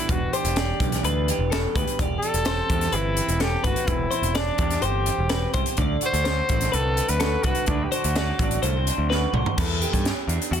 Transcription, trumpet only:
0, 0, Header, 1, 2, 480
1, 0, Start_track
1, 0, Key_signature, 1, "minor"
1, 0, Tempo, 474684
1, 84, Time_signature, 4, 2, 24, 8
1, 10719, End_track
2, 0, Start_track
2, 0, Title_t, "Trumpet"
2, 0, Program_c, 0, 56
2, 0, Note_on_c, 0, 64, 79
2, 112, Note_on_c, 0, 66, 77
2, 128, Note_off_c, 0, 64, 0
2, 335, Note_on_c, 0, 67, 90
2, 350, Note_off_c, 0, 66, 0
2, 1050, Note_off_c, 0, 67, 0
2, 2222, Note_on_c, 0, 69, 108
2, 2981, Note_on_c, 0, 64, 101
2, 2996, Note_off_c, 0, 69, 0
2, 3460, Note_on_c, 0, 67, 96
2, 3475, Note_off_c, 0, 64, 0
2, 3690, Note_off_c, 0, 67, 0
2, 3696, Note_on_c, 0, 66, 85
2, 3917, Note_on_c, 0, 64, 81
2, 3932, Note_off_c, 0, 66, 0
2, 4417, Note_on_c, 0, 62, 94
2, 4432, Note_off_c, 0, 64, 0
2, 4890, Note_on_c, 0, 67, 84
2, 4906, Note_off_c, 0, 62, 0
2, 5607, Note_off_c, 0, 67, 0
2, 6124, Note_on_c, 0, 72, 120
2, 6816, Note_on_c, 0, 69, 102
2, 6831, Note_off_c, 0, 72, 0
2, 7172, Note_on_c, 0, 71, 94
2, 7187, Note_off_c, 0, 69, 0
2, 7520, Note_on_c, 0, 66, 88
2, 7535, Note_off_c, 0, 71, 0
2, 7757, Note_off_c, 0, 66, 0
2, 7763, Note_on_c, 0, 62, 80
2, 7922, Note_on_c, 0, 67, 59
2, 7937, Note_off_c, 0, 62, 0
2, 8001, Note_on_c, 0, 66, 92
2, 8016, Note_off_c, 0, 67, 0
2, 8723, Note_off_c, 0, 66, 0
2, 10719, End_track
0, 0, End_of_file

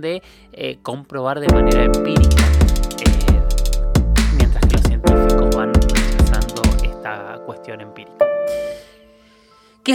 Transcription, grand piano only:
0, 0, Header, 1, 2, 480
1, 0, Start_track
1, 0, Key_signature, -1, "minor"
1, 0, Tempo, 447761
1, 1598, Time_signature, 4, 2, 24, 8
1, 10329, End_track
2, 0, Start_track
2, 0, Title_t, "Grand piano"
2, 0, Program_c, 0, 0
2, 1560, Note_on_c, 0, 53, 82
2, 1579, Note_on_c, 0, 57, 70
2, 1598, Note_on_c, 0, 62, 83
2, 1618, Note_on_c, 0, 65, 77
2, 1637, Note_on_c, 0, 69, 90
2, 1778, Control_c, 0, 64, 127
2, 5376, Note_off_c, 0, 53, 0
2, 5386, Note_off_c, 0, 57, 0
2, 5395, Note_off_c, 0, 62, 0
2, 5401, Note_on_c, 0, 53, 83
2, 5405, Note_off_c, 0, 65, 0
2, 5415, Note_off_c, 0, 69, 0
2, 5420, Note_on_c, 0, 57, 75
2, 5439, Note_on_c, 0, 62, 71
2, 5452, Control_c, 0, 64, 0
2, 5458, Note_on_c, 0, 65, 78
2, 5477, Note_on_c, 0, 69, 90
2, 5646, Control_c, 0, 64, 127
2, 8798, Note_on_c, 0, 74, 78
2, 9217, Note_off_c, 0, 53, 0
2, 9226, Note_off_c, 0, 57, 0
2, 9236, Note_off_c, 0, 62, 0
2, 9244, Note_off_c, 0, 74, 0
2, 9245, Note_off_c, 0, 65, 0
2, 9255, Note_off_c, 0, 69, 0
2, 9292, Control_c, 0, 64, 0
2, 10329, End_track
0, 0, End_of_file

